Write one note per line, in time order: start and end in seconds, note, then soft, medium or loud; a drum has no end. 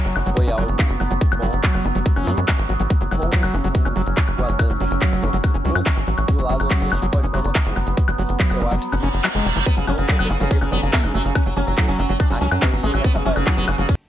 0.00 0.17 F#3 medium
0.00 9.65 F#3 medium
0.00 2.92 B3 medium
0.05 0.12 F#1 medium
0.16 0.23 F#1 loud
0.16 0.18 F#4 medium
0.16 open hi-hat loud
0.16 high woodblock medium
0.26 0.34 F#1 medium
0.26 0.30 F#3 medium
0.26 closed hi-hat soft
0.37 kick loud
0.37 closed hi-hat medium
0.47 0.55 F#1 medium
0.47 0.50 C#4 medium
0.58 0.65 F#1 loud
0.58 0.64 F#3 medium
0.58 open hi-hat loud
0.58 high woodblock soft
0.68 0.76 F#1 medium
0.68 closed hi-hat medium
0.79 0.83 E3 medium
0.79 kick loud
0.79 clap loud
0.79 closed hi-hat medium
0.90 0.97 F#1 medium
0.90 closed hi-hat soft
1.00 1.08 F#1 loud
1.00 1.02 F#3 medium
1.00 open hi-hat loud
1.00 high woodblock soft
1.11 1.18 F#1 medium
1.11 1.13 F#3 medium
1.11 closed hi-hat medium
1.21 kick loud
1.21 closed hi-hat medium
1.32 1.39 F#1 medium
1.32 1.34 F#3 medium
1.32 closed hi-hat soft
1.32 high woodblock medium
1.42 1.50 F#1 loud
1.42 1.46 F#3 loud
1.42 open hi-hat loud
1.53 1.60 F#1 medium
1.53 closed hi-hat soft
1.63 1.86 F#3 medium
1.63 kick loud
1.63 clap loud
1.63 closed hi-hat medium
1.74 1.81 F#1 medium
1.74 high woodblock soft
1.85 1.92 F#1 loud
1.85 1.87 F#4 medium
1.85 open hi-hat loud
1.95 2.03 F#1 medium
1.95 1.99 F#3 medium
1.95 closed hi-hat soft
2.06 kick loud
2.06 closed hi-hat medium
2.16 2.24 F#1 medium
2.16 2.28 C#4 medium
2.16 closed hi-hat soft
2.16 high woodblock soft
2.27 2.34 F#2 loud
2.27 2.31 G#3 loud
2.27 open hi-hat loud
2.37 2.45 F#2 medium
2.37 2.40 F#3 loud
2.37 closed hi-hat soft
2.48 2.52 F#3 loud
2.48 kick loud
2.48 clap loud
2.48 closed hi-hat medium
2.48 high woodblock medium
2.59 2.66 G#1 medium
2.59 closed hi-hat soft
2.69 2.77 G#1 medium
2.69 2.73 F#3 medium
2.69 open hi-hat loud
2.80 2.87 G#1 medium
2.80 2.82 F#3 medium
2.80 closed hi-hat medium
2.90 2.93 F#3 medium
2.90 6.30 C#4 medium
2.90 kick loud
2.90 closed hi-hat medium
3.01 3.08 F#1 medium
3.01 3.03 F#3 medium
3.01 closed hi-hat soft
3.11 3.19 F#1 loud
3.11 3.15 F#3 medium
3.11 open hi-hat loud
3.11 high woodblock soft
3.22 3.29 F#1 medium
3.22 closed hi-hat soft
3.33 3.55 F#3 medium
3.33 kick loud
3.33 clap loud
3.33 closed hi-hat medium
3.43 3.50 F#1 medium
3.43 high woodblock medium
3.54 3.61 F#1 loud
3.54 3.56 F#4 medium
3.54 open hi-hat loud
3.64 3.72 F#1 medium
3.64 3.68 F#3 medium
3.64 closed hi-hat soft
3.75 kick loud
3.75 closed hi-hat medium
3.85 3.93 F#1 medium
3.85 3.88 C#4 medium
3.85 high woodblock soft
3.96 4.03 F#1 loud
3.96 4.02 F#3 medium
3.96 open hi-hat loud
4.06 4.14 F#1 loud
4.06 closed hi-hat soft
4.17 4.21 E3 medium
4.17 kick loud
4.17 clap loud
4.17 closed hi-hat medium
4.28 4.35 F#1 medium
4.28 closed hi-hat soft
4.28 high woodblock soft
4.38 4.46 F#1 loud
4.38 4.40 F#3 medium
4.38 open hi-hat medium
4.49 4.56 F#1 medium
4.49 closed hi-hat medium
4.59 4.62 F#3 medium
4.59 kick loud
4.59 closed hi-hat medium
4.59 high woodblock medium
4.70 4.77 F#1 medium
4.70 4.72 F#3 medium
4.70 closed hi-hat soft
4.80 4.88 F#1 loud
4.80 4.84 F#3 loud
4.80 open hi-hat loud
4.91 4.98 F#1 loud
4.91 closed hi-hat soft
5.01 5.24 F#3 medium
5.01 kick loud
5.01 clap loud
5.01 closed hi-hat medium
5.01 high woodblock soft
5.12 5.19 F#1 medium
5.23 5.30 F#1 loud
5.23 5.25 F#4 medium
5.23 open hi-hat medium
5.33 5.41 F#1 loud
5.33 5.37 F#3 medium
5.33 closed hi-hat soft
5.44 kick loud
5.44 closed hi-hat medium
5.44 high woodblock soft
5.54 5.62 F#1 medium
5.54 5.57 C#4 medium
5.54 closed hi-hat soft
5.65 5.72 C#2 loud
5.65 5.71 F#3 medium
5.65 open hi-hat loud
5.75 5.83 F#2 loud
5.75 closed hi-hat medium
5.75 high woodblock medium
5.86 5.90 E3 medium
5.86 kick loud
5.86 clap loud
5.86 closed hi-hat medium
5.97 6.04 G#1 medium
5.97 closed hi-hat soft
6.07 6.15 A1 loud
6.07 6.09 F#3 medium
6.07 open hi-hat medium
6.18 6.25 A1 medium
6.18 closed hi-hat medium
6.18 high woodblock soft
6.28 6.31 F#3 medium
6.28 9.68 B3 medium
6.28 kick loud
6.28 closed hi-hat medium
6.39 6.46 F#1 medium
6.39 6.41 F#3 medium
6.39 closed hi-hat soft
6.49 6.57 F#1 loud
6.49 6.53 F#3 loud
6.49 open hi-hat loud
6.60 6.67 F#1 loud
6.60 closed hi-hat medium
6.60 high woodblock soft
6.71 6.93 F#3 medium
6.71 kick loud
6.71 clap loud
6.71 closed hi-hat medium
6.81 6.89 F#1 medium
6.92 6.99 F#1 loud
6.92 6.94 F#4 medium
6.92 open hi-hat medium
6.92 high woodblock medium
7.02 7.10 F#1 medium
7.02 7.06 F#3 medium
7.02 closed hi-hat medium
7.13 kick loud
7.13 closed hi-hat medium
7.23 7.31 F#1 medium
7.23 7.26 C#4 medium
7.34 7.41 F#1 loud
7.34 7.40 F#3 medium
7.34 open hi-hat loud
7.34 high woodblock soft
7.44 7.52 F#1 loud
7.44 closed hi-hat medium
7.55 7.59 E3 medium
7.55 kick loud
7.55 clap loud
7.55 closed hi-hat medium
7.66 7.73 F#1 medium
7.66 closed hi-hat soft
7.76 7.84 F#1 loud
7.76 7.78 F#3 medium
7.76 open hi-hat medium
7.76 high woodblock soft
7.87 7.94 F#1 loud
7.87 closed hi-hat medium
7.97 8.00 F#3 medium
7.97 kick loud
7.97 closed hi-hat medium
8.08 8.15 F#1 medium
8.08 8.10 F#3 medium
8.08 closed hi-hat soft
8.08 high woodblock medium
8.18 8.26 F#1 loud
8.18 8.22 F#3 loud
8.18 open hi-hat loud
8.29 8.36 F#1 medium
8.29 closed hi-hat medium
8.40 8.62 F#3 medium
8.40 kick loud
8.40 clap loud
8.40 closed hi-hat medium
8.50 8.58 F#1 medium
8.50 closed hi-hat soft
8.50 high woodblock soft
8.61 8.68 F#1 loud
8.61 8.63 F#4 medium
8.61 open hi-hat medium
8.71 8.79 F#1 medium
8.71 8.75 F#3 medium
8.71 closed hi-hat medium
8.82 closed hi-hat medium
8.82 reverse cymbal medium
8.92 9.00 F#1 medium
8.92 8.95 C#4 medium
8.92 closed hi-hat soft
8.92 high woodblock soft
9.03 9.10 F#1 loud
9.03 9.09 C#4 medium
9.03 open hi-hat loud
9.13 9.21 F#1 medium
9.13 closed hi-hat medium
9.24 9.28 F#3 loud
9.24 clap loud
9.24 closed hi-hat medium
9.24 high woodblock medium
9.35 9.42 F#1 medium
9.35 9.47 G#3 medium
9.35 closed hi-hat soft
9.45 9.53 E1 loud
9.45 9.49 F#3 medium
9.45 open hi-hat medium
9.56 9.63 F#1 medium
9.56 9.58 E3 medium
9.56 closed hi-hat medium
9.66 13.95 F#3 medium
9.66 9.69 F#3 medium
9.66 9.73 B3 loud
9.66 13.06 C#4 medium
9.66 kick loud
9.66 closed hi-hat medium
9.77 9.84 F#1 medium
9.77 9.84 C#3 medium
9.77 9.79 F#3 medium
9.77 closed hi-hat soft
9.87 9.95 F#1 loud
9.87 9.91 F#3 loud
9.87 9.95 C#4 medium
9.87 open hi-hat loud
9.87 high woodblock soft
9.98 10.05 F#1 medium
9.98 10.05 C#3 medium
9.98 closed hi-hat medium
10.09 10.16 C#3 medium
10.09 10.31 F#3 medium
10.09 kick loud
10.09 clap loud
10.09 closed hi-hat medium
10.19 10.27 F#1 medium
10.19 10.26 B3 loud
10.19 high woodblock medium
10.30 10.37 F#1 loud
10.30 10.37 C#3 medium
10.30 10.32 F#4 medium
10.30 open hi-hat loud
10.40 10.48 F#1 medium
10.40 10.47 C#3 medium
10.40 10.44 F#3 medium
10.40 closed hi-hat medium
10.51 10.58 C#4 medium
10.51 kick loud
10.51 closed hi-hat medium
10.61 10.69 F#1 medium
10.61 10.69 C#3 medium
10.61 10.64 C#4 medium
10.61 high woodblock soft
10.72 10.79 F#1 loud
10.72 10.78 F#3 medium
10.72 10.79 B3 medium
10.72 open hi-hat loud
10.82 10.90 F#1 medium
10.82 10.90 C#3 medium
10.82 closed hi-hat medium
10.93 10.97 E3 medium
10.93 11.00 A3 medium
10.93 kick loud
10.93 clap loud
10.93 closed hi-hat medium
11.04 11.11 F#1 medium
11.04 11.11 C#3 medium
11.04 closed hi-hat soft
11.04 high woodblock soft
11.14 11.22 F#1 loud
11.14 11.21 F#3 medium
11.14 11.18 A3 medium
11.14 open hi-hat medium
11.25 11.32 F#1 medium
11.25 11.32 C#3 medium
11.25 closed hi-hat medium
11.35 11.38 F#3 medium
11.35 11.42 C#4 loud
11.35 kick loud
11.35 closed hi-hat medium
11.35 high woodblock medium
11.46 11.53 F#1 medium
11.46 11.53 F#3 medium
11.46 11.48 F#3 medium
11.46 closed hi-hat soft
11.56 11.64 F#1 loud
11.56 11.60 F#3 loud
11.56 11.64 C#4 loud
11.56 open hi-hat loud
11.67 11.74 F#1 medium
11.67 11.74 F#3 medium
11.67 closed hi-hat medium
11.78 12.00 F#3 medium
11.78 11.85 F#3 medium
11.78 kick loud
11.78 clap loud
11.78 closed hi-hat medium
11.78 high woodblock soft
11.88 11.96 F#1 medium
11.88 11.95 C#4 medium
11.99 12.06 F#1 loud
11.99 12.06 F#3 medium
11.99 12.01 F#4 medium
11.99 open hi-hat loud
12.09 12.17 F#1 medium
12.09 12.13 F#3 medium
12.09 12.16 F#3 medium
12.09 closed hi-hat medium
12.20 12.27 D4 medium
12.20 kick loud
12.20 closed hi-hat medium
12.20 high woodblock soft
12.30 12.38 F#1 medium
12.30 12.38 F#3 medium
12.30 12.33 C#4 medium
12.30 closed hi-hat soft
12.41 12.48 C#2 loud
12.41 12.47 F#3 medium
12.41 12.48 C#4 medium
12.41 open hi-hat loud
12.51 12.59 F#2 medium
12.51 12.59 F#3 medium
12.51 closed hi-hat medium
12.51 high woodblock medium
12.62 12.66 E3 medium
12.62 12.69 B3 medium
12.62 kick loud
12.62 clap loud
12.62 closed hi-hat medium
12.73 12.80 G#1 medium
12.73 12.80 F#3 medium
12.73 closed hi-hat soft
12.83 12.91 A1 loud
12.83 12.90 G#3 medium
12.83 12.87 A3 medium
12.83 open hi-hat loud
12.94 13.01 A1 loud
12.94 13.01 F#3 medium
12.94 closed hi-hat medium
12.94 high woodblock soft
13.04 13.07 F#3 medium
13.04 13.11 B3 loud
13.04 13.95 F#4 medium
13.04 kick loud
13.04 closed hi-hat medium
13.15 13.22 F#1 medium
13.15 13.22 C#3 medium
13.15 13.17 F#3 medium
13.15 closed hi-hat soft
13.25 13.33 F#1 loud
13.25 13.29 F#3 loud
13.25 13.33 C#4 loud
13.25 open hi-hat loud
13.36 13.43 F#1 medium
13.36 13.43 C#3 medium
13.36 closed hi-hat soft
13.36 high woodblock soft
13.47 13.54 C#3 medium
13.47 13.69 F#3 medium
13.47 kick loud
13.47 clap loud
13.47 closed hi-hat medium
13.57 13.65 F#1 medium
13.57 13.64 B3 loud
13.68 13.75 F#1 loud
13.68 13.75 C#3 medium
13.68 13.70 F#4 medium
13.68 open hi-hat loud
13.68 high woodblock medium
13.78 13.86 F#1 medium
13.78 13.85 C#3 medium
13.78 13.82 F#3 medium
13.78 closed hi-hat soft
13.89 13.95 C#4 loud
13.89 kick loud
13.89 closed hi-hat medium